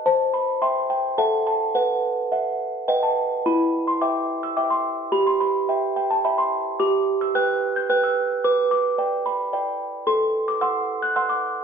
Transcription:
\new Staff \with { instrumentName = "Music box" } { \time 3/4 \key e \minor \tempo 4 = 108 << { a''8 b''8 c'''8 g''8 a''8 a''8 | fis''2 g''16 a''8. | b''8. c'''16 d'''8. e'''16 d'''16 c'''8. | b''16 c'''16 b''4 g''16 a''16 b''16 c'''8. |
d'''8. e'''16 fis'''8. g'''16 fis'''16 e'''8. | d'''8 d'''4 b''8 r4 | c'''8. d'''16 e'''8. fis'''16 e'''16 d'''8. | } \\ { c''4 <e'' g''>4 <a' e'' fis''>4 | b'4 <e'' fis''>4 <b' dis'' fis''>4 | e'4 <e'' g''>4 <e'' g''>4 | g'4 <e'' g''>4 <e'' g''>4 |
g'4 <b' g''>4 <b' g''>4 | b'4 <d'' g''>4 <d'' g''>4 | a'4 <fis'' c'''>4 <fis'' c'''>4 | } >> }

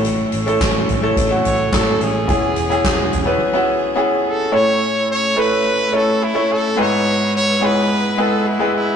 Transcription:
<<
  \new Staff \with { instrumentName = "Trumpet" } { \time 4/4 \key a \major \tempo 4 = 107 r2 r8 cis''8 a'8 gis'8~ | gis'2. r8 a'8 | cis''4 cis''8 b'4 a'8 e'8 a'8 | cis''4 cis''8 b'4 a'8 e'8 e'8 | }
  \new Staff \with { instrumentName = "Grand piano" } { \time 4/4 \key a \major <a cis' e' a'>8 r16 <a cis' e' a'>4 <a cis' e' a'>8 <a cis' e' fis'>8. <a cis' e' a'>4 | <b cis' e' gis'>8. <b cis' e' gis'>4 <b cis' e' b'>8 <b cis' e' fis'>8. <b cis' e' gis'>4 | <a cis' e' a' cis''>4~ <a cis' e' a' cis''>16 r16 <a cis' e' a' b'>4 <a cis' e' a' cis''>8. <a cis' e' a' cis''>8. | <gis b e' gis' b'>4~ <gis b e' gis' b'>16 r16 <gis b e' gis' cis''>4 <gis b e' gis' b'>8. <gis b e' gis' b'>8. | }
  \new Staff \with { instrumentName = "Grand piano" } { \clef bass \time 4/4 \key a \major a,4 r2. | e4. r2 r8 | a,4. r2 r8 | gis,4. r2 r8 | }
  \new Staff \with { instrumentName = "String section" } { \time 4/4 \key a \major << { <a cis'>1 | gis'1 | <cis' e'>1 | b'1 | } \\ { e1~ | e1 | a1 | gis1 | } >> }
  \new Staff \with { instrumentName = "Fingered electric bass" } { \clef bass \time 4/4 \key a \major a,,8 a,,8 a,,8 a,,8 a,,8 a,,8 a,,8 a,,8 | e,,8 e,,8 e,,8 e,,8 r2 | r1 | r1 | }
  \new DrumStaff \with { instrumentName = "Drums" } \drummode { \time 4/4 hh8 hh16 hh16 <hc hh bd sn>8 <hh tomfh>8 <hh bd>8 <hh tomfh>8 <hc hh bd sn>8 hh8 | <hh bd>8 hh16 hh16 <hc hh bd sn>8 <hh tomfh>8 r4 r4 | r4 r4 r4 r4 | r4 r4 r4 r4 | }
>>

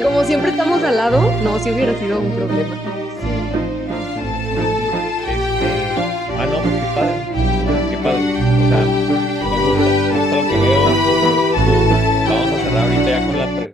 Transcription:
<<
  \new Staff \with { instrumentName = "Violin section" } { \time 3/4 \key bes \major \tempo 4 = 170 g''2. | f''2 ees''4 | bes'4 ees''4. r8 | d''4 c''4 f''4 |
a''2. | g''2 f''4 | d''4 f''4. r8 | \key g \lydian g''4 d''4 fis''4 |
g''2. | b''4 g''4 a''4 | b''2. | a''2 g''4 |
fis''2 d''4 | }
  \new Staff \with { instrumentName = "Violin section" } { \time 3/4 \key bes \major g'2. | f'2 ees'4 | bes4 ees'4. r8 | d'4 c'4 f'4 |
a'2. | g'2 f'4 | d'4 f'4. r8 | \key g \lydian g'4 d'4 fis'4 |
g'2. | b'4 g'4 a'4 | b'2. | a'2 g'4 |
fis'2 d'4 | }
  \new Staff \with { instrumentName = "Cello section" } { \time 3/4 \key bes \major f'4 d'4 bes'4 | g'4 f'2 | ees'2 g'4 | f'4 ees'4 d'4 |
c'4 a'4 f'4 | g'4 f'2 | g'2 f'4 | \key g \lydian e'2 d'4~ |
d'4 e'4 d'4 | g'4 b'4 a'4 | g'2. | fis'4 e'2~ |
e'2 d'4 | }
  \new Staff \with { instrumentName = "French horn section" } { \time 3/4 \key bes \major r4 <f d'>4 <f d'>4 | r4 <g ees'>4 <g ees'>4 | r4 <g ees'>4 <g ees'>4 | r4 <f ees'>4 <f ees'>4 |
r4 <f ees'>4 <f ees'>4 | r4 <f d'>4 <f d'>4 | r4 <f d'>4 <f d'>4 | \key g \lydian <g d'>2.~ |
<g d'>2. | <g d'>2. | <e e'>2. | <e cis'>2. |
<fis d'>2 <fis d'>4 | }
  \new Staff \with { instrumentName = "Viola section" } { \time 3/4 \key bes \major r4 <f d'>4 <f d'>4 | r4 <g ees'>4 <g ees'>4 | r4 <g ees'>4 <g ees'>4 | r4 <f ees'>4 <f ees'>4 |
r4 <f ees'>4 <f ees'>4 | r4 <f d'>4 <f d'>4 | r4 <f d'>4 <f d'>4 | \key g \lydian r4 <d d'>4 <d d'>4 |
r4 <d d'>4 <d d'>4 | r4 <d d'>4 <d d'>4 | r4 <e b>4 <e b>4 | r4 <e cis'>4 <e cis'>4 |
r4 <d d'>4 <d d'>4 | }
  \new Staff \with { instrumentName = "Double bass section" } { \clef bass \time 3/4 \key bes \major bes,,4 r2 | bes,,4 r2 | bes,,4 r2 | a,,4 r2 |
a,,4 r2 | bes,,4 r2 | bes,,4 r2 | \key g \lydian b,,4 r2 |
b,,4 r2 | g,,4 r2 | g,,4 r2 | a,,4 r2 |
b,,4 r2 | }
>>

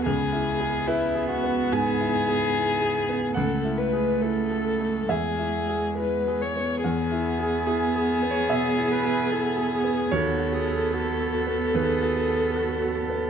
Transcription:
<<
  \new Staff \with { instrumentName = "Violin" } { \time 4/4 \key e \major \tempo 4 = 73 gis'4 e'8 fis'8 gis'2 | a'8 b'8 a'4 gis'4 b'8 cis''8 | gis'1 | a'1 | }
  \new Staff \with { instrumentName = "Viola" } { \time 4/4 \key e \major r1 | r1 | r2 gis'8 b'8 a'8 gis'8 | fis'8 gis'8 a'8 fis'8 gis'4 fis'8 a'8 | }
  \new Staff \with { instrumentName = "Grand piano" } { \time 4/4 \key e \major << { r4 b'4 gis''2 | fis''2 e''4 r4 | r4 gis'8. cis''16 e''2 | cis''2 b'2 | } \\ { \tuplet 3/2 { cis,8 e'8 gis'8 e'8 gis'8 b8 gis,8 e'8 gis'8 e'8 gis'8 b8 } | \tuplet 3/2 { cis,8 e'8 gis'8 e'8 a'8 a8 e,8 e'8 gis'8 e'8 gis'8 b8 } | \tuplet 3/2 { e,8 e'8 gis'8 e'8 gis'8 b8 b,8 e'8 gis'8 e'8 gis'8 b8 } | \tuplet 3/2 { dis,8 fis'8 a'8 fis'8 a'8 b8 dis,8 fis'8 a'8 fis'8 a'8 b8 } | } >> }
  \new Staff \with { instrumentName = "Cello" } { \time 4/4 \key e \major b1 | a2 gis4.~ gis16 r16 | b1 | b1 | }
>>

